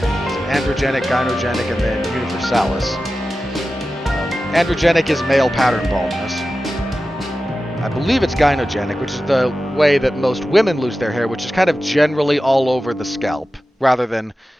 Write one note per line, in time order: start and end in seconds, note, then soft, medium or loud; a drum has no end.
0.03 0.27 G1 medium
0.03 0.79 G2 medium
0.03 0.79 D3 medium
0.03 0.53 G3 medium
0.03 0.52 A#3 medium
0.03 0.54 D4 medium
0.03 1.77 G4 medium
0.03 0.55 G4 medium
0.03 0.29 A#4 medium
0.03 1.77 A#4 medium
0.03 8.32 G5 medium
0.03 kick loud
0.03 crash medium
0.26 0.74 C5 medium
0.26 ride soft
0.40 0.64 G1 medium
0.53 0.79 G3 medium
0.53 0.78 A#3 medium
0.53 0.78 D4 medium
0.53 0.77 G4 medium
0.53 snare medium
0.53 ride medium
0.66 kick medium
0.78 0.90 D2 medium
0.78 1.03 G3 soft
0.78 1.03 A#3 medium
0.78 1.04 D4 medium
0.78 1.05 G4 medium
0.78 kick medium
0.78 ride medium
1.02 1.39 F2 medium
1.02 1.54 G3 medium
1.02 1.53 A#3 medium
1.02 1.55 D4 medium
1.02 1.55 G4 medium
1.02 1.49 D5 medium
1.02 ride medium
1.29 ride medium
1.41 1.77 F1 medium
1.53 1.77 G2 medium
1.53 1.77 D3 medium
1.53 1.80 G3 medium
1.53 1.78 A#3 medium
1.53 1.79 D4 medium
1.53 1.78 G4 medium
1.53 2.06 C5 medium
1.53 snare medium
1.53 ride medium
1.78 2.02 C2 medium
1.78 2.03 C3 medium
1.78 2.04 G3 medium
1.78 2.04 C4 medium
1.78 2.04 D#4 medium
1.78 2.05 G4 medium
1.78 4.03 C5 medium
1.78 4.03 D#5 medium
1.78 kick medium
1.78 ride medium
2.04 2.39 F2 medium
2.04 2.79 C3 medium
2.04 2.53 G3 medium
2.04 2.53 C4 medium
2.04 2.54 D#4 medium
2.04 2.55 G4 medium
2.04 2.43 A4 medium
2.04 ride medium
2.30 ride medium
2.42 2.80 C2 medium
2.42 2.81 A#4 medium
2.54 3.04 G3 medium
2.54 2.80 C4 medium
2.54 2.79 D#4 medium
2.54 2.79 G4 medium
2.54 snare medium
2.54 ride medium
2.68 kick medium
2.80 2.92 A1 medium
2.80 3.04 C4 soft
2.80 3.05 D#4 medium
2.80 3.07 G4 soft
2.80 3.78 C5 medium
2.80 kick medium
2.80 ride medium
3.05 3.28 C2 medium
3.05 3.55 G3 medium
3.05 3.55 C4 medium
3.05 3.56 D#4 medium
3.05 3.57 G4 medium
3.05 ride medium
3.30 ride medium
3.44 3.79 C2 medium
3.55 4.04 C3 medium
3.55 4.07 G3 medium
3.55 3.81 C4 medium
3.55 3.81 D#4 medium
3.55 3.81 G4 loud
3.55 snare loud
3.55 ride medium
3.81 3.92 D2 medium
3.81 4.05 C4 medium
3.81 4.05 D#4 medium
3.81 4.08 G4 medium
3.81 ride medium
4.04 4.30 G1 medium
4.04 4.82 G2 medium
4.04 4.82 D3 medium
4.04 4.56 G3 medium
4.04 4.56 A#3 medium
4.04 4.57 D4 medium
4.04 5.82 A#4 medium
4.04 4.29 A#4 medium
4.04 5.83 A#5 medium
4.04 kick medium
4.04 ride medium
4.08 4.58 G4 medium
4.31 4.79 C5 medium
4.31 ride medium
4.44 4.68 G1 medium
4.55 4.83 G3 medium
4.55 4.82 A#3 medium
4.55 4.82 D4 medium
4.55 4.81 G4 medium
4.55 snare medium
4.55 ride medium
4.69 kick medium
4.81 4.93 D2 medium
4.81 5.08 G3 medium
4.81 5.08 A#3 soft
4.81 5.09 D4 medium
4.81 5.10 G4 soft
4.81 kick medium
4.81 ride medium
5.07 5.44 F2 medium
5.07 5.60 G3 medium
5.07 5.60 A#3 medium
5.07 5.61 D4 medium
5.07 5.61 G4 medium
5.07 5.61 D5 medium
5.07 ride medium
5.33 ride soft
5.46 5.83 A#1 medium
5.58 5.84 G2 medium
5.58 5.84 D3 medium
5.58 5.86 G3 medium
5.58 5.84 A#3 medium
5.58 5.85 D4 medium
5.58 5.85 G4 medium
5.58 6.14 D#5 medium
5.58 snare loud
5.58 ride medium
5.85 6.10 C2 medium
5.85 6.10 C3 medium
5.85 6.11 G3 medium
5.85 6.11 C4 medium
5.85 6.12 D#4 medium
5.85 6.12 G4 medium
5.85 8.33 D#5 medium
5.85 8.33 C6 medium
5.85 kick medium
5.85 ride soft
6.10 6.49 F2 medium
6.10 6.92 C3 medium
6.10 6.64 G3 medium
6.10 6.64 C4 medium
6.10 6.65 D#4 medium
6.10 6.66 G4 medium
6.10 7.74 G5 medium
6.10 ride medium
6.38 ride soft
6.51 6.93 C2 medium
6.65 7.19 G3 medium
6.65 6.93 C4 medium
6.65 6.92 D#4 medium
6.65 6.91 G4 medium
6.65 snare medium
6.65 ride medium
6.79 kick medium
6.92 7.06 A1 medium
6.92 7.20 C4 soft
6.92 7.20 D#4 soft
6.92 7.21 G4 medium
6.92 kick medium
6.92 ride medium
7.19 7.46 C2 medium
7.19 7.76 G3 medium
7.19 7.76 C4 medium
7.19 7.77 D#4 medium
7.19 7.78 G4 medium
7.19 snare soft
7.47 7.73 A#1 medium
7.47 high tom soft
7.75 8.02 A1 medium
7.75 8.34 C3 medium
7.75 8.34 G3 medium
7.75 8.07 C4 medium
7.75 8.06 D#4 medium
7.75 8.05 G4 medium
7.75 mid tom medium
7.92 mid tom medium
8.04 8.32 G1 medium
8.04 8.34 D#4 medium
8.04 8.34 G4 medium
8.04 floor tom medium
8.08 8.35 C4 soft
8.20 floor tom medium
8.33 13.31 G1 medium
8.33 13.35 G2 medium
8.33 13.35 D3 medium
8.33 13.31 G4 medium
8.33 13.31 A#4 medium
8.33 13.31 D5 medium
8.33 13.28 G5 medium
8.33 13.31 G5 medium
8.33 kick medium
8.33 ride medium
8.37 13.36 G3 medium
8.37 13.37 A#3 medium
8.37 13.38 D4 medium
8.37 13.38 G4 medium